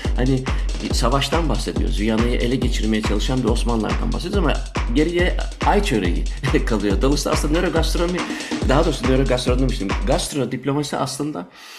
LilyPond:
\new DrumStaff \with { instrumentName = "Drums" } \drummode { \time 4/4 \tempo 4 = 140 <hh bd>16 <hh sn>16 <hh hho>16 hh16 <hc hh bd sn>16 <hh sn>16 <hh hho sn>32 <hh sn>32 <hh hho sn>32 <hh sn>32 <hh bd>16 hh16 <hh hho>16 hh16 <hc hh bd sn>16 hh16 <hh hho>16 hh16 | <hh bd>16 <hh sn>16 <hh hho>16 <hh sn>16 <hc hh bd sn>16 <hh sn>16 <hh hho>16 hh16 <hh bd>16 hh16 <hh hho>16 hh16 <hc hh bd sn>16 hh16 <hh hho>16 <hh sn>16 | <hh bd>16 <hh sn>16 <hh hho>16 hh16 <hc hh bd sn>16 <hh sn>16 <hh hho>16 hho16 <hh bd>16 hh16 <hh hho>16 hh16 <hc hh bd sn>16 hh16 <hh hho>16 hh16 | <hh bd>16 <hh sn>16 <hh hho>16 <hh sn>16 <hc hh bd sn>16 <hh sn>16 <hh hho>16 hh16 <hh bd>16 hh16 <hh hho>16 hh16 <hc hh bd sn>16 hh16 <hh hho>16 <hh sn>16 |
<hh bd>16 <hh sn>16 <hh hho>16 hh16 <hc hh bd sn>16 <hh sn>16 <hc hh hho>16 hho16 <hh bd>16 hh16 <hh hho sn>16 <hh sn>16 <hc hh sn>16 <hh sn>16 <hh hho sn>16 <hh sn>16 | <cymc hh bd>16 <hh sn>16 <hh hho>16 <hh sn>16 <hc hh bd sn>16 <hh sn>16 <hh hho>16 hh16 <hh bd>16 hh16 <hh hho>16 hh16 <hc hh bd sn>16 hh16 <hh hho>16 <hh sn>16 | }